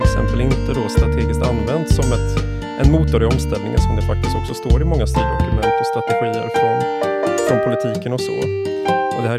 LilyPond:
<<
  \new Staff \with { instrumentName = "Upright piano" } { \time 4/4 \key g \minor \tempo 4 = 129 c''2 bes'4. r8 | r1 | r2. <c'' a''>4 | <bes' g''>4 <bes' f''>4 <bes' g''>4 <g' d''>8 <f' d''>8 |
<g' ees''>4 r2 <c'' g''>4 | }
  \new Staff \with { instrumentName = "Steel-string acoustic guitar" } { \time 4/4 \key g \minor << { <bes d' bes'>8 bes8 bes'8 d'4. d'8 d'8 | g'16 bes'16 bes8 bes'8 d'4. bes'8 d'8 | a'8 f'8 a'8 a'2~ a'8 | r4. bes'4 d'4 g'16 bes'16 |
r4. g'4 ees'4 g'8 | } \\ { g,4 g4 d4 g4 | g,4 g4 d4 g4 | f4 c'4 c4 ees8 f8 | g,4 g4 d4 g4 |
c4 g4 g,4 g4 | } >> }
  \new Staff \with { instrumentName = "Fingered electric bass" } { \clef bass \time 4/4 \key g \minor g,,2 d,2 | g,,2 d,2 | f,,2 c,2 | r1 |
r1 | }
  \new DrumStaff \with { instrumentName = "Drums" } \drummode { \time 4/4 <hh bd>8 hh8 <hh ss>4 <hh bd>8 hh8 <hh ss>8 hh8 | <hh bd>8 hh8 <hh ss>4 <hh bd>8 hh8 <hh ss>8 hh8 | <hh bd>8 hh8 <hh ss>4 <hh bd>8 hh8 sn8 toml16 tomfh16 | r4 r4 r4 r4 |
r4 r4 r4 r4 | }
>>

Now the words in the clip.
exempel inte då strategiskt används som ett, en motor i omställningen som det faktiskt också står i många styrdokument och strategier från, från politiken och så. Och det här